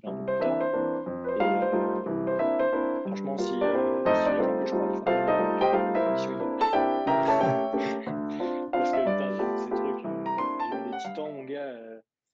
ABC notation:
X:1
M:3/4
L:1/8
Q:"Swing" 1/4=180
K:Cmix
V:1 name="Grand piano"
z c e c3 | z [=Bc] f c3 | z c e c3 | z3 [DGBd] [CGc]2 |
[_EAc_e] [Dd] [CGA=Bc]3 z | [FAcf] [_EAc_e]2 [Gceg] [Acf] [=EBc=e]- | [EBce]2 z [Aa] [Gdeg]2 | [Begb] [A^cea] [ceg]3 z |
z4 f e | d3 z3 | z b c' a g ^f | f e d c =B z |]
V:2 name="Grand piano"
C,,2 [E,B,CD] z [E,B,CD] z | F,,2 [G,A,_EF] z [G,A,EF] z | [C,,E,]2 [B,CDE] z [B,CDE] z | G,,2 [G,B,F] z [B,CDE] z |
[F,,A,]2 [G,A,_EF] z [G,A,EF] z | C,,2 [G,A,_EF] z [G,A,EF] z | C,,2 [B,CDE] z [B,CDE] z | [A,,,^C,]2 [A,B,^CG] z [A,B,CG] z |
[D,,D,]2 [CDF] z [CDF] z | G,,2 [A,=B,FG] z [A,B,FG] z | [C,,E,]2 [B,CDE] z [A,B,^CG] z | G,,2 [A,=B,FG] z [A,B,FG] z |]